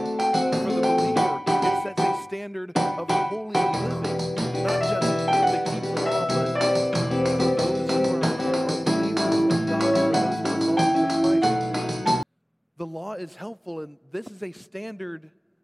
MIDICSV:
0, 0, Header, 1, 5, 480
1, 0, Start_track
1, 0, Key_signature, 1, "major"
1, 0, Tempo, 641026
1, 877, Time_signature, 4, 2, 24, 8
1, 2798, Key_signature, 1, "minor"
1, 9157, End_track
2, 0, Start_track
2, 0, Title_t, "Grand piano"
2, 0, Program_c, 0, 0
2, 0, Note_on_c, 0, 81, 95
2, 141, Note_on_c, 0, 79, 86
2, 155, Note_off_c, 0, 81, 0
2, 249, Note_on_c, 0, 78, 84
2, 260, Note_off_c, 0, 79, 0
2, 629, Note_on_c, 0, 79, 82
2, 634, Note_off_c, 0, 78, 0
2, 856, Note_off_c, 0, 79, 0
2, 875, Note_on_c, 0, 83, 90
2, 877, Note_on_c, 0, 79, 89
2, 881, Note_on_c, 0, 78, 94
2, 952, Note_off_c, 0, 83, 0
2, 954, Note_off_c, 0, 79, 0
2, 956, Note_off_c, 0, 78, 0
2, 1107, Note_on_c, 0, 83, 90
2, 1110, Note_on_c, 0, 79, 92
2, 1113, Note_on_c, 0, 78, 93
2, 1188, Note_off_c, 0, 83, 0
2, 1190, Note_off_c, 0, 79, 0
2, 1192, Note_off_c, 0, 78, 0
2, 1220, Note_on_c, 0, 83, 84
2, 1221, Note_on_c, 0, 78, 93
2, 1223, Note_on_c, 0, 79, 91
2, 1304, Note_off_c, 0, 78, 0
2, 1304, Note_off_c, 0, 83, 0
2, 1305, Note_off_c, 0, 79, 0
2, 1491, Note_on_c, 0, 78, 75
2, 1492, Note_on_c, 0, 79, 87
2, 1493, Note_on_c, 0, 83, 80
2, 1562, Note_off_c, 0, 78, 0
2, 1563, Note_off_c, 0, 79, 0
2, 1564, Note_off_c, 0, 83, 0
2, 2065, Note_on_c, 0, 78, 89
2, 2070, Note_on_c, 0, 79, 82
2, 2070, Note_on_c, 0, 83, 83
2, 2147, Note_off_c, 0, 78, 0
2, 2150, Note_off_c, 0, 79, 0
2, 2150, Note_off_c, 0, 83, 0
2, 2317, Note_on_c, 0, 83, 93
2, 2320, Note_on_c, 0, 78, 96
2, 2320, Note_on_c, 0, 79, 99
2, 2394, Note_off_c, 0, 83, 0
2, 2396, Note_off_c, 0, 78, 0
2, 2396, Note_off_c, 0, 79, 0
2, 2655, Note_on_c, 0, 79, 95
2, 2656, Note_on_c, 0, 83, 80
2, 2657, Note_on_c, 0, 78, 90
2, 2741, Note_off_c, 0, 79, 0
2, 2741, Note_off_c, 0, 83, 0
2, 2742, Note_off_c, 0, 78, 0
2, 3495, Note_on_c, 0, 74, 80
2, 3532, Note_off_c, 0, 74, 0
2, 3599, Note_on_c, 0, 76, 91
2, 3952, Note_off_c, 0, 76, 0
2, 3952, Note_on_c, 0, 79, 92
2, 4063, Note_on_c, 0, 78, 89
2, 4099, Note_off_c, 0, 79, 0
2, 4536, Note_on_c, 0, 76, 95
2, 4540, Note_off_c, 0, 78, 0
2, 4907, Note_on_c, 0, 74, 89
2, 4938, Note_off_c, 0, 76, 0
2, 5622, Note_off_c, 0, 74, 0
2, 7334, Note_on_c, 0, 73, 85
2, 7439, Note_on_c, 0, 76, 71
2, 7468, Note_off_c, 0, 73, 0
2, 7477, Note_off_c, 0, 76, 0
2, 7584, Note_on_c, 0, 78, 77
2, 8064, Note_on_c, 0, 79, 93
2, 8084, Note_off_c, 0, 78, 0
2, 8550, Note_on_c, 0, 78, 90
2, 8563, Note_off_c, 0, 79, 0
2, 9027, Note_on_c, 0, 81, 81
2, 9046, Note_off_c, 0, 78, 0
2, 9157, Note_off_c, 0, 81, 0
2, 9157, End_track
3, 0, Start_track
3, 0, Title_t, "Nylon-string guitar"
3, 0, Program_c, 1, 24
3, 0, Note_on_c, 1, 50, 48
3, 0, Note_on_c, 1, 57, 65
3, 0, Note_on_c, 1, 60, 69
3, 0, Note_on_c, 1, 66, 61
3, 228, Note_off_c, 1, 57, 0
3, 231, Note_off_c, 1, 60, 0
3, 231, Note_off_c, 1, 66, 0
3, 255, Note_on_c, 1, 57, 56
3, 255, Note_on_c, 1, 60, 65
3, 258, Note_on_c, 1, 66, 70
3, 373, Note_off_c, 1, 50, 0
3, 387, Note_on_c, 1, 45, 59
3, 467, Note_off_c, 1, 60, 0
3, 468, Note_off_c, 1, 57, 0
3, 469, Note_off_c, 1, 66, 0
3, 510, Note_on_c, 1, 57, 63
3, 514, Note_on_c, 1, 60, 69
3, 519, Note_on_c, 1, 66, 69
3, 848, Note_off_c, 1, 45, 0
3, 855, Note_off_c, 1, 57, 0
3, 856, Note_off_c, 1, 60, 0
3, 859, Note_off_c, 1, 66, 0
3, 864, Note_on_c, 1, 62, 84
3, 867, Note_on_c, 1, 66, 90
3, 869, Note_on_c, 1, 67, 94
3, 946, Note_off_c, 1, 62, 0
3, 948, Note_off_c, 1, 66, 0
3, 948, Note_off_c, 1, 67, 0
3, 1095, Note_on_c, 1, 62, 97
3, 1097, Note_on_c, 1, 67, 91
3, 1099, Note_on_c, 1, 66, 90
3, 1181, Note_off_c, 1, 62, 0
3, 1181, Note_off_c, 1, 67, 0
3, 1183, Note_off_c, 1, 66, 0
3, 1212, Note_on_c, 1, 62, 89
3, 1218, Note_on_c, 1, 66, 92
3, 1218, Note_on_c, 1, 67, 92
3, 1300, Note_off_c, 1, 62, 0
3, 1300, Note_off_c, 1, 66, 0
3, 1302, Note_off_c, 1, 67, 0
3, 1476, Note_on_c, 1, 62, 90
3, 1480, Note_on_c, 1, 66, 79
3, 1480, Note_on_c, 1, 67, 91
3, 1554, Note_off_c, 1, 62, 0
3, 1554, Note_off_c, 1, 66, 0
3, 1556, Note_off_c, 1, 67, 0
3, 2060, Note_on_c, 1, 62, 92
3, 2063, Note_on_c, 1, 66, 84
3, 2063, Note_on_c, 1, 67, 93
3, 2143, Note_off_c, 1, 67, 0
3, 2145, Note_off_c, 1, 62, 0
3, 2145, Note_off_c, 1, 66, 0
3, 2307, Note_on_c, 1, 62, 85
3, 2309, Note_on_c, 1, 66, 98
3, 2314, Note_on_c, 1, 67, 89
3, 2388, Note_off_c, 1, 62, 0
3, 2390, Note_off_c, 1, 66, 0
3, 2390, Note_off_c, 1, 67, 0
3, 2654, Note_on_c, 1, 62, 80
3, 2656, Note_on_c, 1, 66, 90
3, 2656, Note_on_c, 1, 67, 93
3, 2741, Note_off_c, 1, 62, 0
3, 2741, Note_off_c, 1, 66, 0
3, 2741, Note_off_c, 1, 67, 0
3, 2790, Note_on_c, 1, 52, 51
3, 2792, Note_on_c, 1, 59, 55
3, 2797, Note_on_c, 1, 62, 54
3, 2798, Note_on_c, 1, 67, 57
3, 2998, Note_off_c, 1, 59, 0
3, 2998, Note_off_c, 1, 62, 0
3, 2998, Note_off_c, 1, 67, 0
3, 3025, Note_on_c, 1, 59, 57
3, 3025, Note_on_c, 1, 62, 51
3, 3029, Note_on_c, 1, 67, 65
3, 3250, Note_off_c, 1, 52, 0
3, 3275, Note_on_c, 1, 47, 53
3, 3353, Note_off_c, 1, 59, 0
3, 3353, Note_off_c, 1, 62, 0
3, 3354, Note_off_c, 1, 67, 0
3, 3396, Note_on_c, 1, 59, 63
3, 3397, Note_on_c, 1, 62, 62
3, 3398, Note_on_c, 1, 67, 60
3, 3718, Note_off_c, 1, 62, 0
3, 3719, Note_off_c, 1, 59, 0
3, 3720, Note_off_c, 1, 67, 0
3, 3732, Note_off_c, 1, 47, 0
3, 3750, Note_on_c, 1, 52, 59
3, 3754, Note_on_c, 1, 59, 53
3, 3754, Note_on_c, 1, 62, 56
3, 3756, Note_on_c, 1, 67, 57
3, 3957, Note_off_c, 1, 59, 0
3, 3958, Note_off_c, 1, 62, 0
3, 3958, Note_off_c, 1, 67, 0
3, 3990, Note_on_c, 1, 59, 55
3, 3994, Note_on_c, 1, 62, 56
3, 3996, Note_on_c, 1, 67, 64
3, 4076, Note_off_c, 1, 59, 0
3, 4076, Note_off_c, 1, 62, 0
3, 4078, Note_off_c, 1, 67, 0
3, 4096, Note_on_c, 1, 59, 61
3, 4101, Note_on_c, 1, 62, 53
3, 4101, Note_on_c, 1, 67, 68
3, 4210, Note_off_c, 1, 52, 0
3, 4237, Note_on_c, 1, 47, 53
3, 4308, Note_off_c, 1, 59, 0
3, 4311, Note_off_c, 1, 62, 0
3, 4311, Note_off_c, 1, 67, 0
3, 4357, Note_on_c, 1, 59, 58
3, 4361, Note_on_c, 1, 62, 71
3, 4365, Note_on_c, 1, 67, 71
3, 4439, Note_off_c, 1, 59, 0
3, 4440, Note_off_c, 1, 62, 0
3, 4443, Note_off_c, 1, 67, 0
3, 4462, Note_on_c, 1, 59, 62
3, 4467, Note_on_c, 1, 62, 56
3, 4471, Note_on_c, 1, 67, 61
3, 4624, Note_off_c, 1, 59, 0
3, 4627, Note_off_c, 1, 62, 0
3, 4628, Note_off_c, 1, 67, 0
3, 4693, Note_off_c, 1, 47, 0
3, 4709, Note_on_c, 1, 59, 50
3, 4711, Note_on_c, 1, 52, 50
3, 4714, Note_on_c, 1, 60, 58
3, 4718, Note_on_c, 1, 67, 55
3, 4854, Note_off_c, 1, 59, 0
3, 4856, Note_off_c, 1, 60, 0
3, 4857, Note_off_c, 1, 67, 0
3, 4942, Note_on_c, 1, 59, 54
3, 4948, Note_on_c, 1, 60, 59
3, 4952, Note_on_c, 1, 67, 66
3, 5170, Note_off_c, 1, 52, 0
3, 5175, Note_off_c, 1, 59, 0
3, 5176, Note_off_c, 1, 60, 0
3, 5179, Note_off_c, 1, 67, 0
3, 5184, Note_on_c, 1, 52, 49
3, 5317, Note_on_c, 1, 59, 64
3, 5321, Note_on_c, 1, 60, 64
3, 5325, Note_on_c, 1, 67, 59
3, 5519, Note_off_c, 1, 59, 0
3, 5520, Note_off_c, 1, 60, 0
3, 5522, Note_off_c, 1, 67, 0
3, 5530, Note_on_c, 1, 59, 62
3, 5534, Note_on_c, 1, 60, 68
3, 5537, Note_on_c, 1, 67, 65
3, 5625, Note_off_c, 1, 59, 0
3, 5627, Note_off_c, 1, 60, 0
3, 5628, Note_off_c, 1, 67, 0
3, 5646, Note_off_c, 1, 52, 0
3, 5668, Note_on_c, 1, 52, 50
3, 5668, Note_on_c, 1, 59, 49
3, 5674, Note_on_c, 1, 60, 54
3, 5678, Note_on_c, 1, 67, 61
3, 5873, Note_off_c, 1, 59, 0
3, 5876, Note_off_c, 1, 60, 0
3, 5879, Note_off_c, 1, 67, 0
3, 5902, Note_on_c, 1, 59, 55
3, 5905, Note_on_c, 1, 60, 59
3, 5909, Note_on_c, 1, 67, 64
3, 6128, Note_off_c, 1, 52, 0
3, 6149, Note_on_c, 1, 52, 56
3, 6231, Note_off_c, 1, 59, 0
3, 6231, Note_off_c, 1, 60, 0
3, 6234, Note_off_c, 1, 67, 0
3, 6278, Note_on_c, 1, 59, 59
3, 6282, Note_on_c, 1, 60, 64
3, 6285, Note_on_c, 1, 67, 74
3, 6599, Note_off_c, 1, 59, 0
3, 6599, Note_off_c, 1, 60, 0
3, 6602, Note_off_c, 1, 67, 0
3, 6608, Note_off_c, 1, 52, 0
3, 6635, Note_on_c, 1, 55, 57
3, 6636, Note_on_c, 1, 45, 54
3, 6638, Note_on_c, 1, 61, 54
3, 6639, Note_on_c, 1, 64, 63
3, 6776, Note_off_c, 1, 55, 0
3, 6778, Note_off_c, 1, 61, 0
3, 6778, Note_off_c, 1, 64, 0
3, 6864, Note_on_c, 1, 55, 58
3, 6867, Note_on_c, 1, 61, 62
3, 6869, Note_on_c, 1, 64, 62
3, 7091, Note_off_c, 1, 45, 0
3, 7095, Note_off_c, 1, 55, 0
3, 7096, Note_off_c, 1, 61, 0
3, 7097, Note_off_c, 1, 64, 0
3, 7113, Note_on_c, 1, 52, 58
3, 7240, Note_on_c, 1, 55, 62
3, 7244, Note_on_c, 1, 61, 58
3, 7247, Note_on_c, 1, 64, 62
3, 7439, Note_off_c, 1, 55, 0
3, 7441, Note_off_c, 1, 61, 0
3, 7442, Note_off_c, 1, 64, 0
3, 7453, Note_on_c, 1, 55, 62
3, 7454, Note_on_c, 1, 61, 67
3, 7459, Note_on_c, 1, 64, 63
3, 7545, Note_off_c, 1, 61, 0
3, 7546, Note_off_c, 1, 55, 0
3, 7547, Note_off_c, 1, 64, 0
3, 7570, Note_off_c, 1, 52, 0
3, 7583, Note_on_c, 1, 45, 56
3, 7584, Note_on_c, 1, 55, 61
3, 7588, Note_on_c, 1, 61, 53
3, 7592, Note_on_c, 1, 64, 57
3, 7729, Note_off_c, 1, 55, 0
3, 7732, Note_off_c, 1, 61, 0
3, 7734, Note_off_c, 1, 64, 0
3, 7818, Note_on_c, 1, 55, 56
3, 7822, Note_on_c, 1, 61, 62
3, 7829, Note_on_c, 1, 64, 61
3, 8044, Note_off_c, 1, 45, 0
3, 8064, Note_on_c, 1, 52, 59
3, 8147, Note_off_c, 1, 55, 0
3, 8150, Note_off_c, 1, 61, 0
3, 8151, Note_off_c, 1, 64, 0
3, 8192, Note_on_c, 1, 61, 63
3, 8196, Note_on_c, 1, 64, 71
3, 8515, Note_off_c, 1, 61, 0
3, 8515, Note_off_c, 1, 64, 0
3, 8525, Note_off_c, 1, 52, 0
3, 8552, Note_on_c, 1, 47, 53
3, 8554, Note_on_c, 1, 54, 55
3, 8556, Note_on_c, 1, 57, 62
3, 8560, Note_on_c, 1, 63, 65
3, 8754, Note_off_c, 1, 54, 0
3, 8757, Note_off_c, 1, 57, 0
3, 8757, Note_off_c, 1, 63, 0
3, 8784, Note_on_c, 1, 54, 51
3, 8787, Note_on_c, 1, 57, 54
3, 8794, Note_on_c, 1, 63, 64
3, 9009, Note_off_c, 1, 47, 0
3, 9038, Note_on_c, 1, 42, 52
3, 9110, Note_off_c, 1, 54, 0
3, 9112, Note_off_c, 1, 57, 0
3, 9113, Note_off_c, 1, 63, 0
3, 9157, Note_off_c, 1, 42, 0
3, 9157, End_track
4, 0, Start_track
4, 0, Title_t, "Upright bass"
4, 0, Program_c, 2, 32
4, 0, Note_on_c, 2, 38, 75
4, 219, Note_off_c, 2, 38, 0
4, 254, Note_on_c, 2, 50, 80
4, 366, Note_off_c, 2, 50, 0
4, 388, Note_on_c, 2, 38, 82
4, 596, Note_off_c, 2, 38, 0
4, 731, Note_on_c, 2, 33, 87
4, 844, Note_off_c, 2, 33, 0
4, 865, Note_on_c, 2, 31, 83
4, 960, Note_off_c, 2, 31, 0
4, 1101, Note_on_c, 2, 31, 80
4, 1198, Note_off_c, 2, 31, 0
4, 1212, Note_on_c, 2, 31, 86
4, 1313, Note_off_c, 2, 31, 0
4, 1479, Note_on_c, 2, 31, 95
4, 1568, Note_off_c, 2, 31, 0
4, 2065, Note_on_c, 2, 31, 85
4, 2160, Note_off_c, 2, 31, 0
4, 2314, Note_on_c, 2, 31, 83
4, 2405, Note_off_c, 2, 31, 0
4, 2657, Note_on_c, 2, 31, 93
4, 2756, Note_off_c, 2, 31, 0
4, 2792, Note_on_c, 2, 28, 103
4, 3202, Note_off_c, 2, 28, 0
4, 3269, Note_on_c, 2, 28, 103
4, 3681, Note_off_c, 2, 28, 0
4, 3752, Note_on_c, 2, 28, 78
4, 4162, Note_off_c, 2, 28, 0
4, 4232, Note_on_c, 2, 28, 82
4, 4642, Note_off_c, 2, 28, 0
4, 4707, Note_on_c, 2, 28, 94
4, 5119, Note_off_c, 2, 28, 0
4, 5188, Note_on_c, 2, 28, 104
4, 5599, Note_off_c, 2, 28, 0
4, 5670, Note_on_c, 2, 28, 80
4, 6081, Note_off_c, 2, 28, 0
4, 6153, Note_on_c, 2, 32, 78
4, 6562, Note_off_c, 2, 32, 0
4, 6636, Note_on_c, 2, 33, 94
4, 7043, Note_off_c, 2, 33, 0
4, 7111, Note_on_c, 2, 33, 94
4, 7520, Note_off_c, 2, 33, 0
4, 7592, Note_on_c, 2, 33, 81
4, 8001, Note_off_c, 2, 33, 0
4, 8071, Note_on_c, 2, 42, 74
4, 8480, Note_off_c, 2, 42, 0
4, 8554, Note_on_c, 2, 35, 89
4, 8961, Note_off_c, 2, 35, 0
4, 9032, Note_on_c, 2, 35, 107
4, 9157, Note_off_c, 2, 35, 0
4, 9157, End_track
5, 0, Start_track
5, 0, Title_t, "Pandeiro"
5, 41, Note_on_c, 9, 54, 30
5, 116, Note_off_c, 9, 54, 0
5, 147, Note_on_c, 9, 54, 62
5, 222, Note_off_c, 9, 54, 0
5, 254, Note_on_c, 9, 54, 62
5, 329, Note_off_c, 9, 54, 0
5, 392, Note_on_c, 9, 54, 89
5, 467, Note_off_c, 9, 54, 0
5, 523, Note_on_c, 9, 54, 33
5, 598, Note_off_c, 9, 54, 0
5, 623, Note_on_c, 9, 54, 65
5, 698, Note_off_c, 9, 54, 0
5, 737, Note_on_c, 9, 54, 55
5, 811, Note_off_c, 9, 54, 0
5, 874, Note_on_c, 9, 54, 96
5, 949, Note_off_c, 9, 54, 0
5, 1102, Note_on_c, 9, 54, 99
5, 1177, Note_off_c, 9, 54, 0
5, 1215, Note_on_c, 9, 54, 81
5, 1290, Note_off_c, 9, 54, 0
5, 1478, Note_on_c, 9, 54, 85
5, 1553, Note_off_c, 9, 54, 0
5, 2067, Note_on_c, 9, 54, 98
5, 2142, Note_off_c, 9, 54, 0
5, 2317, Note_on_c, 9, 54, 99
5, 2392, Note_off_c, 9, 54, 0
5, 2655, Note_on_c, 9, 54, 96
5, 2730, Note_off_c, 9, 54, 0
5, 2798, Note_on_c, 9, 54, 77
5, 2873, Note_off_c, 9, 54, 0
5, 2925, Note_on_c, 9, 54, 36
5, 3000, Note_off_c, 9, 54, 0
5, 3029, Note_on_c, 9, 54, 71
5, 3103, Note_off_c, 9, 54, 0
5, 3139, Note_on_c, 9, 54, 59
5, 3214, Note_off_c, 9, 54, 0
5, 3278, Note_on_c, 9, 54, 74
5, 3353, Note_off_c, 9, 54, 0
5, 3405, Note_on_c, 9, 54, 32
5, 3480, Note_off_c, 9, 54, 0
5, 3508, Note_on_c, 9, 54, 63
5, 3583, Note_off_c, 9, 54, 0
5, 3617, Note_on_c, 9, 54, 51
5, 3692, Note_off_c, 9, 54, 0
5, 3757, Note_on_c, 9, 54, 76
5, 3832, Note_off_c, 9, 54, 0
5, 3883, Note_on_c, 9, 54, 33
5, 3958, Note_off_c, 9, 54, 0
5, 3990, Note_on_c, 9, 54, 58
5, 4065, Note_off_c, 9, 54, 0
5, 4097, Note_on_c, 9, 54, 58
5, 4172, Note_off_c, 9, 54, 0
5, 4239, Note_on_c, 9, 54, 80
5, 4314, Note_off_c, 9, 54, 0
5, 4368, Note_on_c, 9, 54, 34
5, 4443, Note_off_c, 9, 54, 0
5, 4469, Note_on_c, 9, 54, 70
5, 4544, Note_off_c, 9, 54, 0
5, 4579, Note_on_c, 9, 54, 55
5, 4654, Note_off_c, 9, 54, 0
5, 4714, Note_on_c, 9, 54, 76
5, 4789, Note_off_c, 9, 54, 0
5, 4839, Note_on_c, 9, 54, 32
5, 4914, Note_off_c, 9, 54, 0
5, 4949, Note_on_c, 9, 54, 72
5, 5024, Note_off_c, 9, 54, 0
5, 5057, Note_on_c, 9, 54, 56
5, 5132, Note_off_c, 9, 54, 0
5, 5205, Note_on_c, 9, 54, 75
5, 5280, Note_off_c, 9, 54, 0
5, 5326, Note_on_c, 9, 54, 29
5, 5401, Note_off_c, 9, 54, 0
5, 5433, Note_on_c, 9, 54, 59
5, 5508, Note_off_c, 9, 54, 0
5, 5540, Note_on_c, 9, 54, 54
5, 5615, Note_off_c, 9, 54, 0
5, 5681, Note_on_c, 9, 54, 73
5, 5756, Note_off_c, 9, 54, 0
5, 5805, Note_on_c, 9, 54, 31
5, 5880, Note_off_c, 9, 54, 0
5, 5910, Note_on_c, 9, 54, 62
5, 5985, Note_off_c, 9, 54, 0
5, 6022, Note_on_c, 9, 54, 56
5, 6097, Note_off_c, 9, 54, 0
5, 6163, Note_on_c, 9, 54, 91
5, 6238, Note_off_c, 9, 54, 0
5, 6289, Note_on_c, 9, 54, 33
5, 6363, Note_off_c, 9, 54, 0
5, 6392, Note_on_c, 9, 54, 64
5, 6467, Note_off_c, 9, 54, 0
5, 6505, Note_on_c, 9, 54, 59
5, 6580, Note_off_c, 9, 54, 0
5, 6638, Note_on_c, 9, 54, 77
5, 6713, Note_off_c, 9, 54, 0
5, 6763, Note_on_c, 9, 54, 31
5, 6838, Note_off_c, 9, 54, 0
5, 6864, Note_on_c, 9, 54, 77
5, 6939, Note_off_c, 9, 54, 0
5, 6977, Note_on_c, 9, 54, 59
5, 7052, Note_off_c, 9, 54, 0
5, 7118, Note_on_c, 9, 54, 74
5, 7193, Note_off_c, 9, 54, 0
5, 7242, Note_on_c, 9, 54, 31
5, 7317, Note_off_c, 9, 54, 0
5, 7343, Note_on_c, 9, 54, 68
5, 7418, Note_off_c, 9, 54, 0
5, 7453, Note_on_c, 9, 54, 58
5, 7527, Note_off_c, 9, 54, 0
5, 7594, Note_on_c, 9, 54, 82
5, 7669, Note_off_c, 9, 54, 0
5, 7725, Note_on_c, 9, 54, 33
5, 7800, Note_off_c, 9, 54, 0
5, 7828, Note_on_c, 9, 54, 73
5, 7903, Note_off_c, 9, 54, 0
5, 7944, Note_on_c, 9, 54, 58
5, 8019, Note_off_c, 9, 54, 0
5, 8079, Note_on_c, 9, 54, 79
5, 8154, Note_off_c, 9, 54, 0
5, 8209, Note_on_c, 9, 54, 30
5, 8284, Note_off_c, 9, 54, 0
5, 8309, Note_on_c, 9, 54, 60
5, 8384, Note_off_c, 9, 54, 0
5, 8415, Note_on_c, 9, 54, 54
5, 8490, Note_off_c, 9, 54, 0
5, 8561, Note_on_c, 9, 54, 74
5, 8636, Note_off_c, 9, 54, 0
5, 8692, Note_on_c, 9, 54, 37
5, 8767, Note_off_c, 9, 54, 0
5, 8794, Note_on_c, 9, 54, 69
5, 8869, Note_off_c, 9, 54, 0
5, 8901, Note_on_c, 9, 54, 58
5, 8976, Note_off_c, 9, 54, 0
5, 9039, Note_on_c, 9, 54, 73
5, 9114, Note_off_c, 9, 54, 0
5, 9157, End_track
0, 0, End_of_file